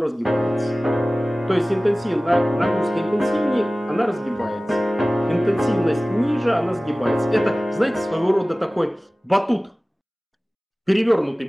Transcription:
grand piano
0.25 A#2 C#4 D#4 F4 G#4 C5
0.84 A#2 C#4 D#4 F4 G#4 B4
0.92 C5
2.32 A#2 C#4 D#4 F4 G#4 C5
2.61 G#3 D#4 F4 A#4 C5
3.20 G#3 D#4 F4 A#4 C5
4.39 A#5
4.69 G#3 D#4 F4 A#4 C5
4.99 A#2 C#4 D#4 F4 G#4 C5
5.58 A#2 C#4 D#4 F4 G#4 C5
7.05 A#2 C#4 D#4 F4 G#4 C5
7.35 G#3 D#4 F4 A#4 C5
7.94 G#3 D#4 F4 A#4 C5
9.42 G#3 D#4 F4 A#4 C5

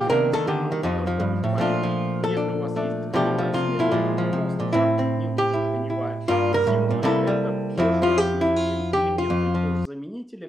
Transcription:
hollow-body jazz guitar
0.09 C3 D#3 A#3 D4 A#4
0.33 D#3 A4
0.47 D3 G4
0.72 D#3
0.83 F2 F3 C4 D#4
1.07 F3
1.20 G2
1.44 A2
1.58 A#2 F3 A3 D4 F4
1.83 F3
2.24 A4
2.37 D4
2.76 A3 D4
3.14 B2 F3 A3 D4 G4
3.38 F3
3.54 C3 F4
3.79 B2 E4
3.91 A#2 F3 G#3
4.18 F3
4.33 C3
4.60 A#2
4.73 A2 C4 E4
4.99 C4
5.38 G4
5.54 E4
5.90 E4
6.28 G2 G3 A#3 D4 F4
6.53 G3 A#4
6.67 A2
6.90 A#2
7.03 C3 G3 A#3 E4 A4
7.27 G3
7.78 F2 F3 C4 E4
8.02 F3 F4
8.18 G4
8.41 E4
8.56 F4
8.93 G4
9.18 F4
9.30 F2
9.55 F3

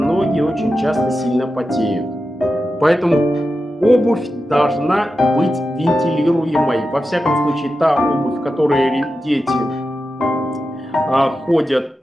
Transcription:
grand piano
Already playing: D2 D3 A3 C4 G4 D5
0.02 F5
0.20 D3 E5
0.47 F5
0.58 A3
0.72 G5
0.95 C3 C5 D#5 G5
1.69 G3 C4 D#4 C5 F5
2.41 G4 C5 D#5
3.11 D3 F4 A4 D5
3.83 C4 D4 F4 A4 C5
4.52 A4 C5 F5
5.18 C3 C5 D#5 G5
5.87 C4 D#4 G4 C5 D#5 A5
6.55 D#5 G5 A#5
7.26 D3 F5 A5 C6
7.96 C4 D4 F4 F5 A5 D6
8.71 C5 F5 A5
9.47 C3 G5 D6
10.20 C4 D#4 G4 D#5 G5 C6
10.94 D#5 G5 A#5

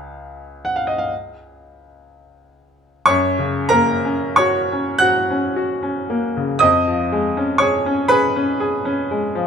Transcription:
grand piano
Already playing: C#2 G#3 C#4 G#4 F5
0.65 F#5
0.76 F5
0.87 D#5
0.98 F5
3.06 F#2 C#5 C#6
3.39 C#3
3.69 A#3 A#4 A#5
4.05 C#4
4.36 F#4 C#5 C#6
4.72 C#4
4.98 F#4 F#5 F#6
5.30 C#4
5.56 F#4
5.83 C#4
6.10 A#3
6.37 C#3
6.59 F2 D#5 D#6
6.88 F3
7.12 G#3
7.37 C#4
7.58 G#4 C#5 C#6
7.86 C#4
8.08 G#4 B4 B5
8.36 C#4
8.60 G#4
8.85 C#4
9.11 G#3
9.35 F3

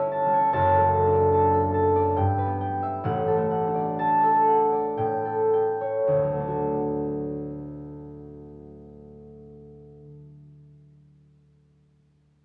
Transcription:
harp
Already playing: G1 G2 G3 E4 C#5 E5 A5
0.00 C#4
0.12 A5
0.26 G3
0.34 C#5
0.53 F#1 F#2 A5
0.74 A4
0.80 F#3
0.93 A5
1.07 D4
1.13 D5
1.33 A5
1.53 A4
1.74 A5
1.96 D5
2.16 G2 G5
2.38 B4
2.46 B3
2.61 G5
2.82 E5
3.04 A1 A2 F#5
3.27 A4
3.36 A3
3.51 F#5
3.67 D4
3.75 D5
3.99 A5
4.24 A4
4.47 F#5
4.72 D5
4.97 A2 G5
5.25 A4
5.53 G5
5.81 C#5
6.07 D2
6.16 A2
6.23 F#3
6.32 A3
6.40 D4
6.48 F#4

